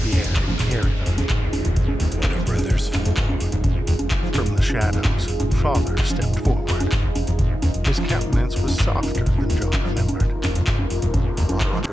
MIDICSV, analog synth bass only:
0, 0, Header, 1, 2, 480
1, 0, Start_track
1, 0, Key_signature, -4, "minor"
1, 0, Tempo, 468750
1, 1805, Time_signature, 4, 2, 24, 8
1, 12142, End_track
2, 0, Start_track
2, 0, Title_t, "Analog synth bass"
2, 0, Program_c, 0, 38
2, 126, Note_on_c, 0, 29, 96
2, 202, Note_off_c, 0, 29, 0
2, 248, Note_on_c, 0, 29, 79
2, 397, Note_off_c, 0, 29, 0
2, 606, Note_on_c, 0, 29, 97
2, 758, Note_off_c, 0, 29, 0
2, 1087, Note_on_c, 0, 29, 98
2, 1238, Note_off_c, 0, 29, 0
2, 1567, Note_on_c, 0, 29, 93
2, 1642, Note_off_c, 0, 29, 0
2, 1688, Note_on_c, 0, 27, 105
2, 1837, Note_off_c, 0, 27, 0
2, 2046, Note_on_c, 0, 29, 97
2, 2122, Note_off_c, 0, 29, 0
2, 2168, Note_on_c, 0, 29, 82
2, 2317, Note_off_c, 0, 29, 0
2, 2526, Note_on_c, 0, 29, 90
2, 2677, Note_off_c, 0, 29, 0
2, 3007, Note_on_c, 0, 29, 100
2, 3158, Note_off_c, 0, 29, 0
2, 3486, Note_on_c, 0, 29, 92
2, 3562, Note_off_c, 0, 29, 0
2, 3607, Note_on_c, 0, 27, 106
2, 3757, Note_off_c, 0, 27, 0
2, 3966, Note_on_c, 0, 29, 99
2, 4042, Note_off_c, 0, 29, 0
2, 4087, Note_on_c, 0, 29, 78
2, 4236, Note_off_c, 0, 29, 0
2, 4445, Note_on_c, 0, 29, 92
2, 4597, Note_off_c, 0, 29, 0
2, 4925, Note_on_c, 0, 29, 94
2, 5077, Note_off_c, 0, 29, 0
2, 5406, Note_on_c, 0, 29, 93
2, 5482, Note_off_c, 0, 29, 0
2, 5526, Note_on_c, 0, 27, 111
2, 5676, Note_off_c, 0, 27, 0
2, 5886, Note_on_c, 0, 29, 102
2, 5962, Note_off_c, 0, 29, 0
2, 6007, Note_on_c, 0, 29, 83
2, 6156, Note_off_c, 0, 29, 0
2, 6366, Note_on_c, 0, 29, 93
2, 6517, Note_off_c, 0, 29, 0
2, 6845, Note_on_c, 0, 29, 89
2, 6997, Note_off_c, 0, 29, 0
2, 7325, Note_on_c, 0, 29, 97
2, 7401, Note_off_c, 0, 29, 0
2, 7447, Note_on_c, 0, 29, 90
2, 7596, Note_off_c, 0, 29, 0
2, 7805, Note_on_c, 0, 29, 97
2, 7882, Note_off_c, 0, 29, 0
2, 7926, Note_on_c, 0, 29, 87
2, 8076, Note_off_c, 0, 29, 0
2, 8285, Note_on_c, 0, 29, 91
2, 8437, Note_off_c, 0, 29, 0
2, 8766, Note_on_c, 0, 29, 94
2, 8917, Note_off_c, 0, 29, 0
2, 9245, Note_on_c, 0, 29, 90
2, 9322, Note_off_c, 0, 29, 0
2, 9367, Note_on_c, 0, 27, 105
2, 9516, Note_off_c, 0, 27, 0
2, 9725, Note_on_c, 0, 29, 96
2, 9801, Note_off_c, 0, 29, 0
2, 9847, Note_on_c, 0, 29, 78
2, 9996, Note_off_c, 0, 29, 0
2, 10205, Note_on_c, 0, 29, 91
2, 10357, Note_off_c, 0, 29, 0
2, 10686, Note_on_c, 0, 29, 95
2, 10837, Note_off_c, 0, 29, 0
2, 11166, Note_on_c, 0, 29, 95
2, 11242, Note_off_c, 0, 29, 0
2, 11287, Note_on_c, 0, 27, 109
2, 11437, Note_off_c, 0, 27, 0
2, 11646, Note_on_c, 0, 29, 96
2, 11722, Note_off_c, 0, 29, 0
2, 11767, Note_on_c, 0, 29, 85
2, 11916, Note_off_c, 0, 29, 0
2, 12142, End_track
0, 0, End_of_file